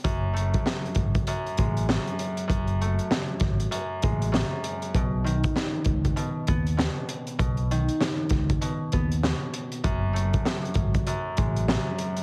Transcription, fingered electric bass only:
X:1
M:4/4
L:1/16
Q:"Swing 16ths" 1/4=98
K:F#dor
V:1 name="Fingered electric bass" clef=bass
F,,,4 z2 G,,,2 z2 A,,,3 z3 | F,,,4 z2 G,,,2 z2 A,,,3 z3 | B,,,4 z2 C,,2 z2 D,,3 z3 | B,,,4 z2 C,,2 z2 D,,3 z3 |
F,,,4 z2 G,,,2 z2 A,,,3 z3 |]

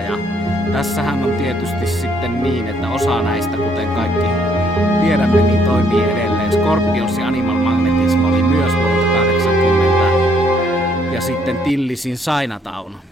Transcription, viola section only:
X:1
M:3/4
L:1/16
Q:1/4=77
K:Fm
V:1 name="Viola section"
A z F A A F A z F A z F | A z E A A E A z E A z E | A z E A A E A z E A z E | c12- |
c12 |]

